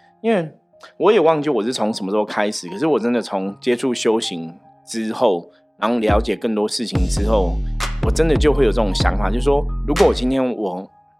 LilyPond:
<<
  \new Staff \with { instrumentName = "808-style bass" } { \clef bass \time 4/4 \key f \minor \tempo 4 = 139 r1 | r1 | r1 | r1 |
f,,8 aes,,4 ees,,4 f,,8. f,,8.~ | f,,8. f,,2~ f,,16 c,16. f,,16. r16 | }
  \new DrumStaff \with { instrumentName = "Drums" } \drummode { \time 4/4 hh8. hh16 r4 hh8 hh16 hh16 r16 hh8. | hh8 hh16 hh16 r8. hh16 r8. hh16 hh8 hh8 | hh8. hh16 r4 hh8 hh16 hh16 r16 hh8. | hh8 hh16 hh16 r8. hh16 <bd sn>4 r4 |
<cymc bd>4 r4 hc8 bd8 r16 bd8. | r8. bd16 r4 r4 hc4 | }
>>